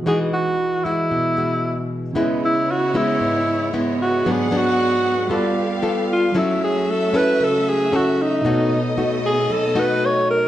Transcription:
<<
  \new Staff \with { instrumentName = "String section" } { \time 4/4 \key cis \minor \tempo 4 = 114 << { r1 | <e' cis''>1 | <gis' fis''>2 <a' f''>2 | <fis' e''>1 |
<a' dis''>1 | } \\ { r1 | b1~ | b2 g'2 | a1 |
b1 | } >> }
  \new Staff \with { instrumentName = "Alto saxophone" } { \time 4/4 \key cis \minor gis'8 fis'4 e'2 r8 | r8 e'8 fis'8 e'4. r8 fis'8 | gis'8 fis'4. r4. f'8 | e'8 gis'8 a'8 b'8 a'8 gis'8 fis'8 dis'8~ |
dis'4 r8 gis'8 a'8 b'8 cis''8 ais'8 | }
  \new Staff \with { instrumentName = "Tine electric piano" } { \time 4/4 \key cis \minor <e fis' gis' b' dis''>1 | <cis e' gis' b' dis''>1 | <fis' gis' b' d''>2 <g f' a' b' d''>2 | <fis e' a' cis''>1 |
<b, dis' fis' a' cis''>1 | }
  \new Staff \with { instrumentName = "Nylon-string guitar" } { \time 4/4 \key cis \minor << { <gis dis' fis'>4 r8 <gis fis'>4 <gis fis'>4. | <gis b e'>4 r8 <gis b e'>4. <gis b e'>4 | <fis b d'>8 <fis b d'>4. <b f' a'>8 r8 <b f' a'>4 | <cis' e' a'>4. <cis' e' a'>4. <cis' e' a'>4 |
<a dis' fis'>8 r8 <a dis' fis'>4. <a dis' fis'>4. | } \\ { e2 b,2 | cis2 gis,2 | gis,2 g2 | fis2 cis2 |
b,2 fis2 | } >> }
>>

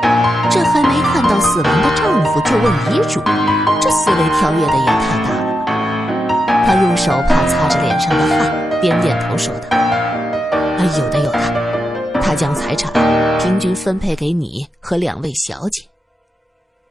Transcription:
<<
  \new Staff \with { instrumentName = "Upright piano" } { \time 2/4 \key ees \major \tempo 4 = 74 aes''16 c'''16 bes''16 bes''16 c'''16 d'''16 c'''16 ees'''16~ | ees'''16 c'''8 bes''8 d'''8. | c'''16 ces'''16 c'''16 bes''16 c'''8. bes''16 | a''4.~ a''16 bes''16 |
aes''16 g''8 f''16 ees''8 f''16 g''16~ | g''16 f''8 ees''8 f''8. | g''16 f''8 ees''16 d''8 ees''16 d''16 | f''16 d''16 d''16 c''16 d''4 |
<ees, bes, g bes ees' g' ees''>8 r4. | }
  \new Staff \with { instrumentName = "Upright piano" } { \clef bass \time 2/4 \key ees \major <bes,, bes,>8 <f bes d'>8 <f,, f,>8 <f bes d'>8 | <ees, ees>8 <ees g ees'>8 <bes,, bes,>8 <ees g ees'>8 | <aes,, aes,>8 <ees aes ees'>8 <ees, ees>8 <ees aes ees'>8 | <a,, a,>8 <fis c' ees'>8 <a,, a,>8 <fis c' ees'>8 |
<bes,, bes,>8 <f bes d'>8 <f,, f,>8 <f bes d'>8 | <ees, ees>8 <g bes ees'>8 <bes,, bes,>8 <g bes ees'>8 | <bes,, bes,>8 <g bes ees'>8 <ees, ees>8 <g bes ees'>8 | <bes,, bes,>8 <aes bes f'>8 <f,, f,>8 <aes bes f'>8 |
r2 | }
>>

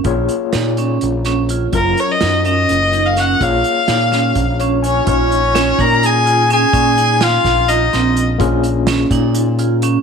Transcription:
<<
  \new Staff \with { instrumentName = "Violin" } { \time 7/8 \key des \major \tempo 4 = 126 r2. r8 | bes'8 des''16 ees''8. ees''4~ ees''16 f''16 ges''8 | f''2~ f''8 r8 des''8 | des''4. bes''8 aes''4 aes''8~ |
aes''4 f''4 ees''4 r8 | r2. r8 | }
  \new Staff \with { instrumentName = "Flugelhorn" } { \time 7/8 \key des \major r2. r8 | r2. r8 | r2. des'8 | des'4. bes'8 aes'4 aes'8~ |
aes'4 f'4 ees'4 r8 | r2. r8 | }
  \new Staff \with { instrumentName = "Tine electric piano" } { \time 7/8 \key des \major << { r2. r8 | r2. r8 | r2 r8 des''8 aes''8 | r2. r8 |
r2. r8 | r2. r8 | } \\ { <bes f' aes' des''>2.~ <bes f' aes' des''>8 | <ges des' f' bes'>2.~ <ges des' f' bes'>8 | <bes f' aes' des''>2.~ <bes f' aes' des''>8 | <des' ees' f'>2.~ <des' ees' f'>8~ |
<des' ees' f'>2.~ <des' ees' f'>8 | <bes des' f' aes'>2.~ <bes des' f' aes'>8 | } >> }
  \new Staff \with { instrumentName = "Vibraphone" } { \time 7/8 \key des \major f'4 ees'8 des'4 des'8 f'8 | f'4 ees'8 des'4 ees'8 des'8 | f'4 ees'8 des'4 des'8 f'8 | f'4 des'8 ees'4 f'8 des'8 |
des'8 ees'8 f'4 f'8 c'4 | f'4 des'8 ees'4 f'8 des'8 | }
  \new Staff \with { instrumentName = "Picked electric bass" } { \clef bass \time 7/8 \key des \major bes,,8 r8 bes,4 bes,,4. | ges,,8 r8 ges,4 ges,,4. | bes,,8 r8 bes,4 bes,,4. | bes,,4. bes,2 |
bes,4. bes,,4 bes,,4 | bes,,4. bes,2 | }
  \new DrumStaff \with { instrumentName = "Drums" } \drummode { \time 7/8 <hh bd>8 hh8 <hh sn>8 hh8 hh8 <hh sn>8 hh8 | <hh bd>8 hh8 <hh sn>8 hh8 hh8 hh8 <hh sn>8 | <hh bd>8 hh8 <hh sn>8 <hh sn>8 <hh bd>8 hh8 hh8 | <hh bd>8 hh8 <hh sn>8 <hh bd>8 hh8 hh8 hh8 |
<hh bd>8 hh8 <hh sn>8 <hh bd sn>8 hh8 <hh sn>8 hh8 | <hh bd>8 hh8 <hh sn>8 <hh bd>8 hh8 hh8 hh8 | }
>>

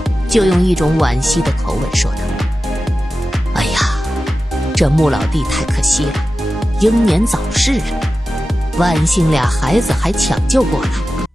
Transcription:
<<
  \new Staff \with { instrumentName = "Analog synth lead" } { \time 4/4 \key ees \major \tempo 4 = 128 g''8. g''8 r16 g''8 g''8 bes''8. c'''8. | aes''8. aes''8 r16 aes''8 aes''8 r8. c'''16 bes''8 | g''8. g''8 r16 g''8 g''8 bes''8. c'''8. | aes''8. aes''8 r16 aes''8 r8 bes''8. c'''8. |
g''8. g''8 r16 g''8 g''8 bes''8. c'''8. | aes''8. aes''8 r16 aes''8 aes''8 bes''8. c'''8. | }
  \new Staff \with { instrumentName = "Analog synth pad" } { \time 4/4 \key ees \major <ees' ees'' g'' bes''>1 | <f' c'' aes''>1 | <c' c'' g''>1 | <aes aes'>1 |
<ees' g'' bes''>1 | <f' c'' aes''>1 | }
  \new Staff \with { instrumentName = "Supersaw synth" } { \time 4/4 \key ees \major <bes ees' g'>8. <bes ees' g'>8 r16 <bes ees' g'>8 <bes g'>8 <bes ees' bes'>8. <bes ees' c''>8. | <f aes ees' aes'>8. <f aes c' ees' aes'>8 r16 <f aes c' ees' aes'>8 <aes aes'>8 r8. <f aes c' ees' c''>16 <f aes c' ees' bes'>8 | <c' ees' g'>8. <c' ees' g'>8 r16 <c' ees' g'>8 r8 <c' ees' bes'>8. <c' ees' c''>8. | <c' ees' aes'>8. <c' ees' aes'>8 r16 <c' ees' aes'>8 <c' ees' aes'>8 <c' ees' bes'>8. <c' ees' c''>8. |
<bes ees' g'>8. <bes ees' g'>8 r16 <bes ees' g'>8 <bes ees' g'>8 <bes ees' bes'>8. <bes ees' c''>8. | <f aes c' ees' aes'>8. <f aes c' ees' aes'>8 r16 <f aes c' ees' aes'>8 <f c' ees'>8 <f aes c' ees' bes'>8. <f aes c' ees' c''>8. | }
  \new Staff \with { instrumentName = "Detuned saw bass" } { \clef bass \time 4/4 \key ees \major r8 ees,,8 r8 ees,,8 r8 ees,,8 r8 ees,,8 | r8 f,,8 r8 f,,8 r8 f,,8 r8 f,,8 | r8 c,8 r8 c,8 r8 c,8 r8 c,8 | r8 aes,,8 r8 aes,,8 r8 aes,,8 r8 aes,,8 |
r8 ees,,8 r8 ees,,8 r8 ees,,8 r8 ees,,8 | r8 f,,8 r8 f,,8 r8 f,,8 r8 f,,8 | }
  \new DrumStaff \with { instrumentName = "Drums" } \drummode { \time 4/4 <hh bd cymr>8 <hho cymr>16 hh16 <hc hh bd cymr>16 hh16 <hho cymr>16 hh16 <hh bd cymr>16 hh16 <hho cymr>16 hho16 <hc hh bd cymr>8 <hho cymr>16 hh16 | <hh bd cymr>16 hh16 <hho cymr>16 hh16 <hc hh bd cymr>16 hh16 <hho cymr>16 hh16 <hh bd cymr>16 hh16 <hho cymr>16 hh16 <hc hh bd cymr>16 hh16 <hho cymr>16 hh16 | <hh bd cymr>8 <hho cymr>16 hh16 <hc hh bd cymr>16 hh16 <hho cymr>16 hh16 <hh bd cymr>16 hh16 <hho cymr>16 hho16 <hc hh bd cymr>8 <hho cymr>16 hh16 | <hh bd cymr>8 <hho cymr>16 hh16 <hc hh bd cymr>16 hh16 <hho cymr>16 hh16 <hh bd cymr>16 hh16 <hho cymr>16 hh16 <hc hh bd cymr>8 <hho cymr>16 hh16 |
<hh bd cymr>8 <hho cymr>16 hh16 <hc hh bd cymr>16 hh16 <hho cymr>16 hh16 <hh bd cymr>16 hh16 <hho cymr>16 hho16 <hc hh bd cymr>8 <hho cymr>16 hh16 | <hh bd cymr>8 <hho cymr>16 hh16 <hc hh bd cymr>16 hh16 <hho cymr>16 hh16 <hh bd cymr>16 hh16 <hho cymr>16 hh16 <hc hho bd cymr sn>16 sn16 <hho cymr>16 <hh sn>16 | }
>>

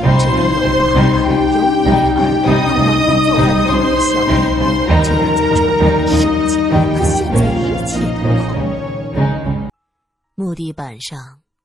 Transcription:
<<
  \new Staff \with { instrumentName = "Violin section" } { \time 4/4 \key c \phrygian \tempo 4 = 99 c'''2 g''4. g''8 | ees'''2 c'''4. c'''8 | bes''2 ees''4 g''4 | f''4 ees''4 des''4 r4 | }
  \new Staff \with { instrumentName = "Viola section" } { \time 4/4 \key c \phrygian c''2 g'4. g'8 | ees''2 c''4. c''8 | bes'2 ees'4 g'4 | f'4 ees'4 des'4 r4 | }
  \new Staff \with { instrumentName = "Violin section" } { \time 4/4 \key c \phrygian <g ees'>8 <des' f'>8 <g ees'>8 <g ees'>8 <des' f'>8 r8 <g ees'>8 <des' f'>8 | <g ees'>8 <des' f'>8 <g ees'>8 <g ees'>8 <des' f'>8 r8 <g ees'>8 <des' f'>8 | <g ees'>8 <des' f'>8 <g ees'>8 <g ees'>8 <des' f'>8 r8 <g ees'>8 <des' f'>8 | <bes des'>8 <aes c'>8 <bes des'>8 <bes des'>8 <g des'>8 r8 <aes ees'>8 <g des'>8 | }
  \new Staff \with { instrumentName = "French horn section" } { \clef bass \time 4/4 \key c \phrygian << { ees'1~ | ees'1 | ees'1 | des2.~ des8 r8 | } \\ { g1~ | g1 | g1 | f2 ees4. r8 | } >> }
  \new Staff \with { instrumentName = "Cello section" } { \clef bass \time 4/4 \key c \phrygian c8 c8 c8 c8 c8 r8 c8 c8 | c8 c8 c8 c8 c8 r8 c8 c8 | ees8 ees8 ees8 ees8 ees8 r8 ees8 ees8 | bes,8 bes,8 bes,8 bes,8 des8 r8 des8 des8 | }
  \new Staff \with { instrumentName = "Double bass section" } { \clef bass \time 4/4 \key c \phrygian c,8 c,8 c,8 c,8 c,8 r8 c,8 c,8 | c,8 c,8 c,8 c,8 c,8 r8 c,8 c,8 | ees,8 ees,8 ees,8 ees,8 ees,8 r8 ees,8 ees,8 | bes,,8 bes,,8 bes,,8 bes,,8 des,8 r8 des,8 des,8 | }
>>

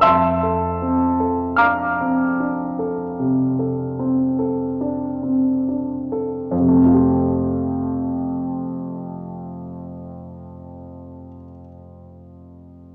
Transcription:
\new Staff \with { instrumentName = "Grand piano" } { \time 4/4 \key f \major \tempo 4 = 37 << { <e'' a'' c''' e'''>4 <f'' bes'' d''' f'''>2 r4 | <f, c a c' f' g'>1 | } \\ { f,16 a'16 c'16 a'16 d'16 c'16 d'16 a'16 c16 a'16 c'16 a'16 d'16 c'16 d'16 a'16 | r1 | } >> }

